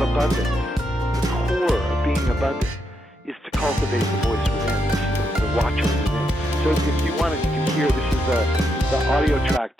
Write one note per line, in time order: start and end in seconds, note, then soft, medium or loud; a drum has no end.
0.00 0.58 A#1 medium
0.00 0.30 A#2 medium
0.00 1.21 A#2 medium
0.00 0.30 D3 medium
0.00 1.22 D3 medium
0.00 0.30 F3 medium
0.00 1.22 A#3 medium
0.00 0.30 C4 medium
0.00 1.22 C4 medium
0.00 1.22 F4 medium
0.00 0.31 A#4 medium
0.00 1.66 A#4 medium
0.00 2.57 C5 medium
0.00 0.32 D#5 medium
0.00 2.58 F5 medium
0.00 1.66 C6 medium
0.19 snare soft
0.30 0.53 F3 medium
0.30 0.54 C4 soft
0.30 0.54 D4 medium
0.30 0.52 A#4 medium
0.30 0.44 D5 medium
0.30 snare medium
0.30 closed hi-hat medium
0.45 0.79 C5 medium
0.53 0.75 F3 soft
0.53 0.76 C4 soft
0.53 0.77 D4 soft
0.53 0.76 A#4 medium
0.76 1.51 A#1 medium
0.76 0.99 F3 medium
0.76 1.00 C4 medium
0.76 0.99 D4 medium
0.76 0.98 A#4 medium
0.76 1.21 A#4 medium
0.76 kick loud
0.76 closed hi-hat medium
1.00 1.46 F3 soft
1.00 1.45 C4 soft
1.00 1.45 D4 soft
1.00 1.44 A#4 soft
1.13 snare soft
1.22 1.44 A#2 medium
1.22 1.45 D3 medium
1.22 1.45 A#3 medium
1.22 1.45 C4 medium
1.22 1.45 F4 medium
1.22 1.47 A#4 medium
1.22 snare loud
1.22 closed hi-hat medium
1.45 1.66 F3 soft
1.45 1.68 C4 soft
1.45 1.67 D4 soft
1.45 1.69 A#4 medium
1.45 1.69 C5 medium
1.67 2.44 D2 loud
1.67 2.14 D3 medium
1.67 2.60 D3 medium
1.67 2.13 F3 medium
1.67 2.60 A3 medium
1.67 2.14 D4 medium
1.67 2.60 D4 medium
1.67 2.15 F4 medium
1.67 2.61 F4 medium
1.67 2.15 A4 medium
1.67 2.61 A4 medium
1.67 2.17 D5 medium
1.67 2.61 D6 medium
1.67 kick loud
1.67 closed hi-hat medium
2.15 2.38 F3 medium
2.15 2.38 D4 medium
2.15 2.37 F4 medium
2.15 2.36 A4 medium
2.15 3.28 F5 medium
2.15 snare loud
2.15 closed hi-hat medium
2.27 kick medium
2.37 2.62 D4 soft
2.37 2.61 F4 soft
2.37 2.61 A4 medium
2.61 kick loud
2.61 crash medium
3.52 3.63 G1 loud
3.52 3.76 G2 medium
3.52 4.00 G2 loud
3.52 3.77 D3 loud
3.52 4.00 D3 medium
3.52 3.77 G3 loud
3.52 3.78 G3 loud
3.52 3.77 A#3 loud
3.52 3.77 A#3 medium
3.52 3.73 D4 loud
3.52 3.76 D4 loud
3.52 3.77 D4 loud
3.52 3.73 G4 medium
3.52 3.76 G4 loud
3.52 5.35 A#4 medium
3.52 3.73 A#4 loud
3.52 3.74 A#4 medium
3.52 7.17 D5 medium
3.52 3.73 D5 loud
3.52 5.36 G5 medium
3.52 7.17 D6 medium
3.52 kick loud
3.52 crash loud
3.75 4.14 G2 loud
3.75 4.00 G3 medium
3.75 3.97 G3 soft
3.75 3.98 A#3 medium
3.75 4.01 A#3 medium
3.75 3.95 D4 medium
3.75 4.02 D4 medium
3.75 3.99 D4 medium
3.75 3.96 G4 medium
3.75 3.99 A#4 medium
3.75 3.95 A#4 medium
3.75 3.96 D5 medium
3.75 kick medium
3.75 ride medium
3.99 4.22 G3 medium
3.99 4.24 G3 medium
3.99 4.22 A#3 medium
3.99 4.24 A#3 medium
3.99 4.37 D4 medium
3.99 4.21 D4 medium
3.99 4.38 G4 medium
3.99 4.38 A#4 medium
3.99 4.20 A#4 medium
3.99 4.38 D5 medium
3.99 snare loud
3.99 ride loud
4.03 4.24 D4 medium
4.03 4.22 G4 medium
4.21 4.42 D2 medium
4.21 4.44 G3 soft
4.21 4.45 A#3 soft
4.21 4.70 A#3 medium
4.21 4.44 D4 medium
4.21 4.68 G4 medium
4.21 4.45 A#4 medium
4.21 4.66 D5 medium
4.21 kick medium
4.21 ride medium
4.25 4.70 G3 medium
4.45 5.20 G1 loud
4.45 4.91 G2 medium
4.45 4.91 D3 medium
4.45 4.88 G3 medium
4.45 4.89 A#3 medium
4.45 4.90 D4 medium
4.45 4.84 D4 medium
4.45 4.84 G4 medium
4.45 4.91 A#4 medium
4.45 4.85 A#4 medium
4.45 4.85 D5 medium
4.45 kick loud
4.45 ride loud
4.58 snare soft
4.68 4.93 G3 medium
4.68 4.93 A#3 medium
4.68 4.94 D4 medium
4.68 4.94 G4 medium
4.68 4.89 F5 loud
4.68 snare soft
4.68 ride medium
4.89 5.37 G2 loud
4.89 5.14 G3 medium
4.89 5.13 A#3 medium
4.89 5.12 D4 medium
4.89 5.30 D4 medium
4.89 5.30 G4 medium
4.89 5.11 A#4 medium
4.89 5.30 D5 medium
4.89 5.35 G5 loud
4.89 snare loud
4.89 ride medium
4.94 5.37 D3 medium
4.94 5.38 G3 medium
4.94 5.38 A#3 loud
4.94 5.38 D4 loud
4.94 5.38 G4 loud
5.12 5.36 G3 soft
5.12 5.37 A#3 soft
5.12 5.36 D4 soft
5.12 5.36 A#4 medium
5.12 ride medium
5.35 5.56 D2 medium
5.35 5.60 D3 medium
5.35 5.82 D3 loud
5.35 5.60 F3 medium
5.35 5.56 D4 medium
5.35 5.60 D4 medium
5.35 5.56 F4 medium
5.35 5.59 F4 medium
5.35 5.56 A4 medium
5.35 5.57 A4 loud
5.35 7.20 A4 medium
5.35 5.57 D5 medium
5.35 5.79 F5 loud
5.35 7.19 F5 medium
5.35 kick loud
5.35 ride loud
5.40 5.62 A3 loud
5.40 5.62 D4 loud
5.40 5.60 F4 loud
5.59 5.98 D2 loud
5.59 5.79 D4 medium
5.59 5.81 D4 soft
5.59 5.82 F4 medium
5.59 5.80 F4 medium
5.59 5.84 F4 medium
5.59 5.82 A4 medium
5.59 5.80 A4 medium
5.59 5.80 F5 medium
5.59 kick medium
5.59 ride medium
5.63 5.83 A3 medium
5.63 5.84 D4 medium
5.81 6.29 D3 medium
5.81 6.05 F3 medium
5.81 6.08 A3 medium
5.81 6.20 D4 medium
5.81 6.06 D4 medium
5.81 6.21 F4 medium
5.81 6.06 F4 medium
5.81 6.21 A4 medium
5.81 6.04 A4 medium
5.81 6.05 C5 medium
5.81 6.21 D5 medium
5.81 ride loud
5.85 6.06 D4 medium
5.85 6.05 F4 medium
5.85 snare loud
6.06 6.25 D3 medium
6.06 6.53 A3 medium
6.06 6.52 D4 medium
6.06 6.28 D4 soft
6.06 6.51 F4 medium
6.06 6.28 F4 soft
6.06 6.28 A4 medium
6.06 6.49 D5 medium
6.06 kick medium
6.06 ride medium
6.28 7.04 D2 loud
6.28 6.75 D3 medium
6.28 6.72 F3 medium
6.28 6.67 D4 medium
6.28 6.72 D4 medium
6.28 6.67 F4 medium
6.28 6.74 F4 medium
6.28 6.67 A4 medium
6.28 6.74 A4 medium
6.28 6.67 D5 medium
6.28 kick loud
6.28 ride loud
6.42 snare soft
6.52 6.75 A3 medium
6.52 6.76 D4 medium
6.52 6.77 F4 medium
6.52 snare soft
6.52 ride medium
6.73 7.20 D3 loud
6.73 7.18 F3 medium
6.73 7.20 A3 loud
6.73 7.18 D4 medium
6.73 7.13 D4 medium
6.73 7.19 F4 medium
6.73 7.13 F4 medium
6.73 7.19 A4 medium
6.73 7.13 A4 medium
6.73 7.14 D5 loud
6.73 ride loud
6.77 7.21 D4 loud
6.77 7.21 F4 loud
6.77 snare loud
6.99 ride medium
7.17 7.30 D#2 loud
7.17 7.42 D#3 loud
7.17 7.65 D#3 medium
7.17 7.42 G3 loud
7.17 7.43 A#3 loud
7.17 7.42 C4 loud
7.17 7.39 D#4 loud
7.17 7.41 G4 loud
7.17 7.40 G4 loud
7.17 7.40 A#4 loud
7.17 8.80 A#4 medium
7.17 7.40 C5 loud
7.17 kick loud
7.17 ride loud
7.21 7.43 C4 loud
7.21 7.42 G4 loud
7.21 8.80 D#5 medium
7.21 8.80 G5 medium
7.21 8.80 C6 medium
7.41 7.81 D#3 loud
7.41 7.66 A#3 medium
7.41 7.65 C4 soft
7.41 7.67 C4 medium
7.41 7.62 D#4 medium
7.41 7.68 G4 medium
7.41 7.65 G4 medium
7.41 7.62 G4 medium
7.41 7.65 A#4 medium
7.41 7.62 A#4 medium
7.41 7.63 C5 medium
7.41 kick medium
7.41 ride medium
7.65 8.12 D#3 medium
7.65 7.89 G3 medium
7.65 7.89 A#3 medium
7.65 7.89 C4 medium
7.65 8.04 D#4 medium
7.65 8.04 G4 medium
7.65 7.88 G4 medium
7.65 8.05 A#4 medium
7.65 7.86 A#4 medium
7.65 8.04 C5 loud
7.65 snare loud
7.65 ride loud
7.88 8.08 A#1 medium
7.88 8.36 A#3 medium
7.88 8.35 C4 medium
7.88 8.10 C4 soft
7.88 8.34 G4 medium
7.88 8.11 G4 soft
7.88 8.11 A#4 medium
7.88 8.37 D#5 medium
7.88 kick medium
7.88 ride medium
8.11 8.68 D#2 loud
8.11 8.57 D#3 medium
8.11 8.56 G3 medium
8.11 8.56 C4 medium
8.11 8.50 D#4 medium
8.11 8.58 G4 medium
8.11 8.50 G4 medium
8.11 8.50 A#4 medium
8.11 8.58 A#4 loud
8.11 8.50 C5 medium
8.11 kick loud
8.11 ride loud
8.32 8.59 G4 medium
8.32 8.54 F5 loud
8.32 ride medium
8.37 8.57 A#3 medium
8.37 8.58 C4 medium
8.37 snare soft
8.55 8.79 D#3 medium
8.55 8.79 G3 medium
8.55 8.80 A#3 medium
8.55 8.79 C4 medium
8.55 8.81 D#4 medium
8.55 8.78 G4 medium
8.55 8.79 G4 medium
8.55 8.81 A#4 medium
8.55 8.78 C5 medium
8.55 8.99 G5 loud
8.55 ride loud
8.59 8.80 C4 medium
8.59 8.80 G4 loud
8.59 8.79 A#4 medium
8.59 snare loud
8.79 9.18 C2 medium
8.79 9.27 C3 medium
8.79 9.02 E3 medium
8.79 9.49 G3 medium
8.79 9.03 G3 medium
8.79 9.27 C4 medium
8.79 9.03 C4 medium
8.79 9.18 E4 medium
8.79 9.25 E4 medium
8.79 9.25 G4 medium
8.79 9.18 G4 medium
8.79 9.04 G4 medium
8.79 9.18 C5 medium
8.79 9.57 C5 medium
8.79 9.18 E5 medium
8.79 9.57 E5 medium
8.79 9.57 G5 medium
8.79 9.57 E6 medium
8.79 kick loud
8.79 crash loud
8.83 9.01 C3 medium
9.01 9.49 C3 loud
9.01 9.48 E3 loud
9.01 9.28 G3 loud
9.01 9.26 C4 loud
9.01 9.47 G5 loud
9.05 9.25 G4 loud
9.25 9.57 C2 medium
9.25 9.50 G3 medium
9.25 9.49 C4 medium
9.25 9.49 C4 soft
9.25 9.45 E4 medium
9.25 9.49 E4 soft
9.25 9.49 G4 medium
9.25 9.45 G4 medium
9.25 9.51 G4 medium
9.25 9.45 C5 medium
9.25 9.46 E5 medium
9.25 kick medium
9.25 ride medium
9.48 9.57 E3 medium
9.48 9.57 G3 medium
9.48 9.57 C4 medium
9.48 9.57 E4 medium
9.48 9.57 G4 medium
9.48 9.57 C5 medium
9.48 9.57 E5 medium
9.48 snare loud
9.48 ride loud
9.52 9.57 G4 medium